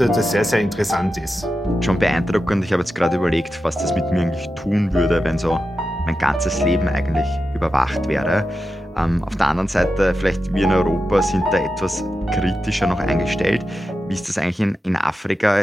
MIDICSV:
0, 0, Header, 1, 4, 480
1, 0, Start_track
1, 0, Tempo, 811908
1, 18, Time_signature, 4, 2, 24, 8
1, 8434, End_track
2, 0, Start_track
2, 0, Title_t, "Grand piano"
2, 0, Program_c, 0, 0
2, 0, Control_c, 0, 64, 127
2, 24, Control_c, 0, 64, 0
2, 30, Note_on_c, 0, 51, 53
2, 34, Note_on_c, 0, 53, 41
2, 35, Note_on_c, 0, 59, 48
2, 38, Note_on_c, 0, 62, 55
2, 54, Note_on_c, 0, 77, 72
2, 56, Note_on_c, 0, 74, 53
2, 57, Note_on_c, 0, 71, 59
2, 140, Control_c, 0, 64, 127
2, 529, Note_off_c, 0, 77, 0
2, 530, Note_on_c, 0, 79, 80
2, 812, Note_off_c, 0, 79, 0
2, 836, Note_off_c, 0, 74, 0
2, 843, Note_on_c, 0, 65, 52
2, 843, Note_on_c, 0, 68, 50
2, 845, Note_on_c, 0, 74, 65
2, 974, Note_off_c, 0, 71, 0
2, 977, Note_off_c, 0, 53, 0
2, 981, Note_off_c, 0, 62, 0
2, 982, Note_on_c, 0, 48, 46
2, 984, Note_off_c, 0, 51, 0
2, 985, Note_on_c, 0, 58, 42
2, 986, Note_on_c, 0, 53, 42
2, 987, Note_off_c, 0, 59, 0
2, 987, Control_c, 0, 64, 0
2, 989, Note_on_c, 0, 62, 47
2, 1107, Control_c, 0, 64, 127
2, 1769, Note_off_c, 0, 65, 0
2, 1769, Note_off_c, 0, 68, 0
2, 1770, Note_off_c, 0, 74, 0
2, 1789, Note_on_c, 0, 79, 70
2, 1796, Note_on_c, 0, 72, 51
2, 1943, Note_off_c, 0, 48, 0
2, 1944, Note_off_c, 0, 58, 0
2, 1945, Note_off_c, 0, 53, 0
2, 1947, Note_off_c, 0, 62, 0
2, 1948, Control_c, 0, 64, 0
2, 2048, Control_c, 0, 64, 127
2, 2186, Note_off_c, 0, 79, 0
2, 2223, Note_on_c, 0, 76, 51
2, 2245, Note_on_c, 0, 50, 45
2, 2253, Note_on_c, 0, 55, 41
2, 2263, Note_on_c, 0, 60, 40
2, 2269, Note_off_c, 0, 76, 0
2, 2273, Note_on_c, 0, 65, 43
2, 2277, Note_off_c, 0, 72, 0
2, 2285, Note_on_c, 0, 77, 64
2, 2286, Note_on_c, 0, 72, 51
2, 2925, Note_on_c, 0, 67, 56
2, 2925, Note_on_c, 0, 75, 75
2, 2934, Note_off_c, 0, 77, 0
2, 3211, Note_off_c, 0, 72, 0
2, 3242, Note_off_c, 0, 75, 0
2, 3251, Note_on_c, 0, 79, 70
2, 3402, Note_off_c, 0, 79, 0
2, 3420, Note_on_c, 0, 82, 77
2, 3729, Note_off_c, 0, 82, 0
2, 3745, Note_on_c, 0, 74, 75
2, 3850, Note_off_c, 0, 67, 0
2, 3855, Note_off_c, 0, 50, 0
2, 3855, Note_on_c, 0, 51, 42
2, 3859, Note_off_c, 0, 55, 0
2, 3861, Note_on_c, 0, 56, 40
2, 3864, Note_off_c, 0, 60, 0
2, 3869, Note_off_c, 0, 65, 0
2, 3869, Control_c, 0, 64, 0
2, 3873, Note_on_c, 0, 61, 41
2, 3875, Note_off_c, 0, 74, 0
2, 3884, Note_on_c, 0, 65, 47
2, 3906, Note_on_c, 0, 75, 75
2, 3911, Note_on_c, 0, 71, 56
2, 3987, Control_c, 0, 64, 127
2, 4212, Note_off_c, 0, 75, 0
2, 4224, Note_on_c, 0, 77, 72
2, 4658, Note_off_c, 0, 56, 0
2, 4667, Note_on_c, 0, 56, 34
2, 4676, Note_on_c, 0, 59, 37
2, 4686, Note_on_c, 0, 63, 42
2, 4696, Note_off_c, 0, 77, 0
2, 4705, Note_on_c, 0, 73, 73
2, 4822, Note_off_c, 0, 71, 0
2, 4848, Note_off_c, 0, 73, 0
2, 4865, Note_on_c, 0, 75, 60
2, 4873, Note_on_c, 0, 71, 44
2, 5299, Note_off_c, 0, 75, 0
2, 5777, Note_off_c, 0, 51, 0
2, 5783, Note_off_c, 0, 71, 0
2, 5784, Note_off_c, 0, 56, 0
2, 5786, Note_off_c, 0, 61, 0
2, 5788, Note_off_c, 0, 59, 0
2, 5788, Control_c, 0, 64, 0
2, 5789, Note_on_c, 0, 72, 59
2, 5791, Note_off_c, 0, 65, 0
2, 5793, Note_off_c, 0, 63, 0
2, 5801, Note_off_c, 0, 72, 0
2, 5807, Note_on_c, 0, 70, 52
2, 5815, Note_on_c, 0, 73, 75
2, 5896, Control_c, 0, 64, 127
2, 6230, Note_on_c, 0, 51, 53
2, 6251, Note_on_c, 0, 56, 43
2, 6275, Note_on_c, 0, 61, 44
2, 6291, Note_off_c, 0, 73, 0
2, 6292, Note_on_c, 0, 80, 79
2, 6299, Note_on_c, 0, 66, 52
2, 6573, Note_off_c, 0, 80, 0
2, 6612, Note_on_c, 0, 80, 84
2, 6720, Note_off_c, 0, 80, 0
2, 6729, Note_off_c, 0, 70, 0
2, 6748, Note_on_c, 0, 81, 60
2, 6760, Note_off_c, 0, 81, 0
2, 6772, Note_on_c, 0, 75, 60
2, 6772, Note_on_c, 0, 82, 85
2, 7042, Note_off_c, 0, 56, 0
2, 7051, Note_on_c, 0, 56, 39
2, 7063, Note_on_c, 0, 60, 36
2, 7074, Note_on_c, 0, 63, 42
2, 7250, Note_off_c, 0, 82, 0
2, 7258, Note_on_c, 0, 78, 80
2, 7567, Note_off_c, 0, 78, 0
2, 7573, Note_on_c, 0, 77, 69
2, 7675, Note_off_c, 0, 51, 0
2, 7684, Note_on_c, 0, 51, 49
2, 7685, Note_off_c, 0, 56, 0
2, 7692, Note_off_c, 0, 75, 0
2, 7694, Note_on_c, 0, 56, 46
2, 7697, Note_off_c, 0, 61, 0
2, 7702, Note_off_c, 0, 60, 0
2, 7706, Note_on_c, 0, 61, 46
2, 7707, Note_off_c, 0, 63, 0
2, 7708, Control_c, 0, 64, 0
2, 7713, Note_on_c, 0, 65, 57
2, 7719, Note_off_c, 0, 66, 0
2, 7721, Note_off_c, 0, 77, 0
2, 7739, Note_on_c, 0, 75, 70
2, 7747, Note_on_c, 0, 68, 53
2, 7792, Control_c, 0, 64, 127
2, 8207, Note_off_c, 0, 68, 0
2, 8211, Note_on_c, 0, 73, 55
2, 8213, Note_off_c, 0, 75, 0
2, 8215, Note_on_c, 0, 68, 38
2, 8434, Note_off_c, 0, 51, 0
2, 8434, Note_off_c, 0, 56, 0
2, 8434, Note_off_c, 0, 61, 0
2, 8434, Note_off_c, 0, 65, 0
2, 8434, Note_off_c, 0, 68, 0
2, 8434, Note_off_c, 0, 73, 0
2, 8434, End_track
3, 0, Start_track
3, 0, Title_t, "Upright bass"
3, 0, Program_c, 1, 32
3, 15, Note_on_c, 1, 31, 73
3, 633, Note_off_c, 1, 31, 0
3, 653, Note_on_c, 1, 35, 55
3, 804, Note_off_c, 1, 35, 0
3, 813, Note_on_c, 1, 32, 56
3, 964, Note_off_c, 1, 32, 0
3, 973, Note_on_c, 1, 34, 73
3, 1433, Note_off_c, 1, 34, 0
3, 1463, Note_on_c, 1, 46, 66
3, 1919, Note_off_c, 1, 46, 0
3, 1940, Note_on_c, 1, 39, 70
3, 2717, Note_off_c, 1, 39, 0
3, 2899, Note_on_c, 1, 34, 67
3, 3517, Note_off_c, 1, 34, 0
3, 3540, Note_on_c, 1, 39, 50
3, 3690, Note_off_c, 1, 39, 0
3, 3704, Note_on_c, 1, 36, 61
3, 3852, Note_off_c, 1, 36, 0
3, 3860, Note_on_c, 1, 37, 72
3, 4797, Note_off_c, 1, 37, 0
3, 4824, Note_on_c, 1, 32, 69
3, 5279, Note_off_c, 1, 32, 0
3, 5306, Note_on_c, 1, 31, 65
3, 5760, Note_off_c, 1, 31, 0
3, 5780, Note_on_c, 1, 30, 76
3, 6716, Note_off_c, 1, 30, 0
3, 6739, Note_on_c, 1, 34, 70
3, 7196, Note_off_c, 1, 34, 0
3, 7220, Note_on_c, 1, 33, 66
3, 7676, Note_off_c, 1, 33, 0
3, 7697, Note_on_c, 1, 34, 74
3, 8434, Note_off_c, 1, 34, 0
3, 8434, End_track
4, 0, Start_track
4, 0, Title_t, "Muted upright bass strokes"
4, 2739, Note_on_c, 9, 29, 29
4, 2798, Note_off_c, 9, 29, 0
4, 8434, End_track
0, 0, End_of_file